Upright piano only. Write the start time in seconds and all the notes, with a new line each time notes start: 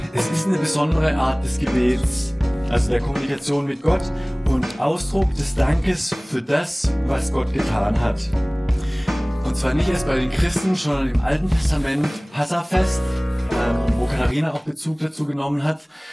Already playing: F3 F#3 C#4 F4 F#4 C#5 D#5
0.18 D#4 B4
0.55 C#4 A#4
0.93 D#3 A#3 C#4
1.67 G3 B3 C#4
2.42 F#3 A#3 C#4
3.89 F3 F#3 C#4
6.85 D#3 A#3 C#4
7.59 G3 B3 C#4
8.33 F#3 A#3 C#4
9.07 G#3 B3 D4
9.75 D#3 D#4
9.82 F4 F#4
9.89 C#5
12.74 B2 B3 D#4
12.79 A#4 C#5
13.49 A3 E4 G4
13.54 B4 C#5
14.19 G#3 D#4
14.26 F#4